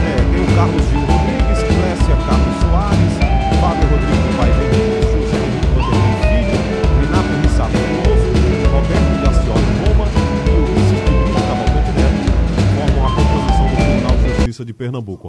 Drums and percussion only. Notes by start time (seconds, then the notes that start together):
0.06 snare
0.18 kick, snare
0.36 snare
0.41 snare
0.48 snare, hi-hat pedal
0.65 snare
0.78 kick, snare
0.87 snare
0.96 snare
1.09 snare, hi-hat pedal
1.27 snare
1.39 kick, snare
1.57 snare
1.64 snare
1.70 snare, hi-hat pedal
1.88 snare
2.00 kick, snare
2.18 snare
2.31 snare, hi-hat pedal
2.49 snare
2.61 kick, snare
2.79 snare
2.86 snare
2.92 snare, hi-hat pedal
3.09 snare
3.22 kick, snare
3.40 snare
3.52 snare, hi-hat pedal
3.70 snare
3.82 kick, snare
4.00 snare
4.06 snare
4.12 snare, hi-hat pedal
4.30 snare
4.42 kick, snare
4.51 snare
4.60 snare
4.72 snare, hi-hat pedal
4.90 snare
5.02 kick, snare
5.20 snare
5.27 snare
5.33 snare, hi-hat pedal
5.51 snare
5.63 kick, snare
5.81 snare
5.93 snare, hi-hat pedal
6.10 snare
6.17 snare
6.23 kick, snare
6.41 snare
6.47 snare
6.53 snare, hi-hat pedal
6.71 snare
6.84 kick, snare
7.02 snare
7.14 snare, hi-hat pedal
7.32 snare
7.44 kick, snare
7.62 snare
7.68 snare
7.74 snare, hi-hat pedal
7.92 snare
8.05 kick, snare
8.23 snare
8.35 snare, hi-hat pedal
8.52 snare
8.58 snare
8.64 kick, snare
8.82 snare
8.88 snare
8.95 snare, hi-hat pedal
9.13 snare
9.25 kick, snare
9.43 snare
9.56 snare, hi-hat pedal
9.74 snare
9.86 kick, snare
10.04 snare
10.10 snare
10.16 snare, hi-hat pedal
10.34 snare
10.47 kick, snare
10.64 snare
10.77 snare, hi-hat pedal
10.94 snare
11.07 kick, snare
11.25 snare
11.31 snare
11.37 snare, hi-hat pedal
11.54 snare
11.67 kick, snare
11.85 snare
11.97 snare, hi-hat pedal
12.15 snare
12.21 snare
12.27 kick, snare
12.46 snare
12.51 snare
12.58 snare, hi-hat pedal
12.76 snare
12.88 kick, snare
13.06 snare
13.18 snare, hi-hat pedal
13.36 snare
13.49 kick, snare
13.67 snare
13.73 snare
13.79 snare, hi-hat pedal
13.97 snare
14.09 kick, snare
14.27 snare
14.33 snare
14.39 snare, hi-hat pedal